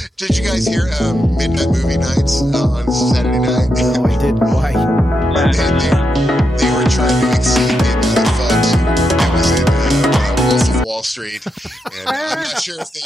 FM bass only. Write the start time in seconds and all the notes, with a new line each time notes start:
0.30 A1
0.53 A2
0.66 A2
0.76 A1
1.00 A2
1.13 A2
1.23 E2
1.47 E1
1.60 E1
1.70 E2
1.94 E1
2.07 E1
2.17 C#2
2.40 C#3
2.54 C#3
2.64 C#2
2.87 B2
3.01 B2
3.11 B1
3.34 B2
3.48 B2
3.58 B1
3.81 B2
3.94 B2
4.04 A1
4.28 A2
4.41 A2
4.51 A1
4.75 A2
4.88 A2
4.98 E2
5.22 E1
5.35 E1
5.45 E2
5.69 E1
5.82 E1
5.92 C#2
6.15 C#3
6.29 C#3
6.39 C#2
6.62 B2
6.76 B2
6.86 B1
7.09 B2
7.22 B2
7.33 B1
7.56 B2
7.69 B2
7.79 A1
8.03 A2
8.16 A2
8.26 A1
8.50 A2
8.63 A2
8.73 E2
8.97 E1
9.10 E1
9.20 E2
9.43 E1
9.57 E1
9.67 C#2
9.90 C#3
10.04 C#3
10.14 C#2
10.37 B2
10.51 B2
10.61 B1